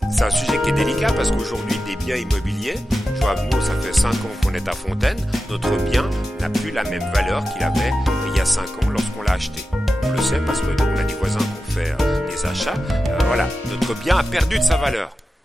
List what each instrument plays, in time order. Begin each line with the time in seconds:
Already playing: grand piano C4 D#4 G4 A#4 G5
0.02 upright bass G#2, grand piano G5, closed hi-hat
0.18 grand piano F5, kick, closed hi-hat
0.32 upright bass A#1, grand piano D#5, snare, closed hi-hat
0.48 upright bass C2, grand piano D#4 E4 G#4 A#4, snare, closed hi-hat
0.63 upright bass C#2, closed hi-hat
0.78 upright bass E1, grand piano D#4 E4 G#4 C5, closed hi-hat
0.94 upright bass F#1, closed hi-hat
1.08 upright bass G#1, grand piano D#4 G4 G#4 A#4, kick, closed hi-hat
1.24 closed hi-hat
1.39 closed hi-hat
1.54 upright bass G#2, snare, closed hi-hat
1.70 snare, closed hi-hat
1.99 upright bass F2, closed hi-hat
2.16 closed hi-hat
2.30 muted upright bass stroke, kick, closed hi-hat
2.45 upright bass G#2
2.62 closed hi-hat
2.74 upright bass A#2, closed hi-hat
2.90 upright bass G#2, snare, closed hi-hat
3.06 upright bass C3, grand piano C5, closed hi-hat
3.21 grand piano F5, kick, closed hi-hat
3.36 upright bass G1, grand piano D#5, closed hi-hat
3.52 upright bass G#1, grand piano C4 D#4 G4 A#4, kick, closed hi-hat
3.68 snare
3.82 closed hi-hat
3.97 upright bass G#2, kick, closed hi-hat
4.12 snare, closed hi-hat
4.43 upright bass G2, kick, closed hi-hat
4.58 closed hi-hat
4.72 muted upright bass stroke, closed hi-hat
4.88 upright bass G#2
5.03 kick, closed hi-hat
5.18 upright bass G#1, closed hi-hat
5.33 snare, closed hi-hat
5.48 upright bass A#1, closed hi-hat
5.64 upright bass G#1, grand piano C4 D#4 F4 G#4, closed hi-hat
5.79 upright bass G1, closed hi-hat
5.94 upright bass G#1, kick, closed hi-hat
6.11 snare
6.24 closed hi-hat
6.39 upright bass G#2, closed hi-hat
6.54 snare, closed hi-hat
6.84 upright bass F2, grand piano D#5, closed hi-hat
7.00 grand piano F5, closed hi-hat
7.15 grand piano G#5, kick, closed hi-hat
7.30 upright bass G#2
7.46 grand piano G5, closed hi-hat
7.60 upright bass G#1, grand piano G5, closed hi-hat
7.75 upright bass C2, grand piano G#5, snare, closed hi-hat
7.92 grand piano A#5, closed hi-hat
8.06 upright bass G#1, grand piano C4 D#4 G4 A#4 C6, kick, open hi-hat
8.21 closed hi-hat
8.36 kick, closed hi-hat
8.67 closed hi-hat
8.82 upright bass G#2, kick, closed hi-hat
8.98 snare, closed hi-hat
9.28 upright bass D#2, kick, closed hi-hat
9.43 closed hi-hat
9.57 muted upright bass stroke, closed hi-hat
9.73 upright bass G#2, grand piano A#4
9.88 grand piano C5, kick, closed hi-hat
10.02 upright bass C3, grand piano D#5, snare, closed hi-hat
10.17 upright bass C2, grand piano D#4 E4 G#4 A#4, snare, closed hi-hat
10.33 upright bass D#2
10.47 upright bass E1, grand piano D#4 E4 G#4 A#4, open hi-hat
10.63 upright bass F#1, closed hi-hat
10.78 upright bass G#1, grand piano D#4 G4 G#4 A#4, kick, closed hi-hat
10.95 snare
11.09 closed hi-hat
11.23 upright bass G#2, snare, closed hi-hat
11.39 snare, closed hi-hat
11.55 closed hi-hat
11.68 upright bass G#1, closed hi-hat
11.85 closed hi-hat
11.98 upright bass F#1, grand piano D4 E4 A4 A#4, kick, closed hi-hat
12.14 upright bass F#2, closed hi-hat
12.30 closed hi-hat
12.44 upright bass F#2, snare, closed hi-hat
12.60 grand piano C5, snare
12.74 upright bass F#1, high tom
12.89 upright bass G1, grand piano E5, mid tom
13.04 upright bass A1, grand piano D5, floor tom
13.18 upright bass B1, grand piano D#4 F4 A#4 C#5, kick, crash
13.35 closed hi-hat
13.50 closed hi-hat
13.64 upright bass B2, snare, closed hi-hat
13.82 snare
13.96 closed hi-hat
14.11 upright bass A#2, kick, open hi-hat
14.26 closed hi-hat
14.40 muted upright bass stroke, kick, closed hi-hat
14.55 upright bass B2, grand piano D#5, closed hi-hat
14.71 grand piano F5, kick, closed hi-hat
14.85 upright bass B1, grand piano C#5, closed hi-hat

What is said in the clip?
c'est un sujet qui est délicat parce qu'aujourd'hui, des biens immobiliers, je nous, ça fait cinq ans qu'on est à Fontaine, notre bien n'a plus la même valeur qu'il avait il y a cinq ans lorsqu'on l'a acheté. On le sait parce qu'on a des voisins qui ont fait euh, des achats. Euh, voilà, notre bien a perdu de sa valeur.